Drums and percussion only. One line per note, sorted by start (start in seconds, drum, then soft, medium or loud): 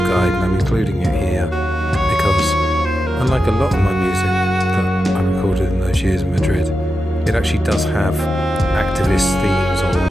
0.60 kick loud
0.60 closed hi-hat medium
1.04 kick loud
1.04 closed hi-hat medium
1.93 kick medium
1.93 closed hi-hat medium
2.38 snare loud
2.38 closed hi-hat medium
3.27 kick loud
3.27 closed hi-hat medium
3.71 kick loud
3.71 closed hi-hat medium
4.60 closed hi-hat medium
5.05 snare loud
5.05 closed hi-hat medium
5.94 kick loud
5.94 closed hi-hat medium
6.38 kick loud
6.38 closed hi-hat medium
7.26 kick medium
7.26 closed hi-hat medium
7.71 snare loud
7.71 closed hi-hat medium
8.60 kick loud
8.60 closed hi-hat medium
9.04 kick loud
9.04 closed hi-hat medium
9.93 kick medium
9.93 closed hi-hat medium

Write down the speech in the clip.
Guide, and I'm including it here because, unlike a lot of my music that I recorded in those years in Madrid, it actually does have activist themes or